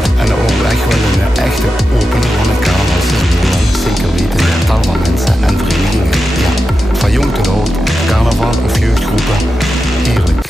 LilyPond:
<<
  \new Staff \with { instrumentName = "Supersaw synth" } { \time 4/4 \key e \minor \tempo 4 = 138 <dis' fis' b'>1~ | <dis' fis' b'>1 | <g b e'>1~ | <g b e'>1~ |
<g b e'>1~ | <g b e'>1 | }
  \new Staff \with { instrumentName = "Wobble bass" } { \clef bass \time 4/4 \key e \minor b,,4. b,,8 b,,4 b,,8 a,,8~ | a,,8 b,,4 b,,8 b,,8 b,,8. b,,8. | e,,4. e,,8 e,4 e,,8 b,,8~ | b,,8 e,,4 b,,4 b,,8. g,,8. |
e,,4. e,,8 e,4 e,,8 b,,8~ | b,,8 e,,4 b,,4 b,,4 e,,8 | }
  \new DrumStaff \with { instrumentName = "Drums" } \drummode { \time 4/4 <hh bd>8 hh8 <hh sn>16 ss16 hh8 <hc hh sn>16 ss16 <hh bd>16 ss16 hh8 hh8 | <hh bd>8 hh16 ss16 <hh sn>16 ss16 hh8 <hc hh sn>8 <hh sn>8 <hh sn>16 <bd sn>16 hh16 sn16 | <cymc hh bd cymr>8 <hh ss>16 ss16 <hh cymr>8 hh8 <hc hh cymr sn>8 <hh bd>8 <hh cymr>16 ss16 hh8 | <hh bd cymr>8 <hh ss>16 ss16 <hh cymr sn>8 hh8 <hc hh cymr sn>8 <hh sn>8 <hh cymr>16 <bd ss>16 hh16 ss16 |
<hh bd cymr>8 <hh ss>16 ss16 <hh cymr>8 hh8 <hc hh cymr sn>8 <hh bd>8 <hh cymr>16 ss16 hh8 | <hh bd cymr>8 <hh ss>16 ss16 <hh cymr sn>8 hh8 <hc hh cymr sn>8 <hh sn>8 <hh cymr>16 <bd ss>16 hh16 ss16 | }
>>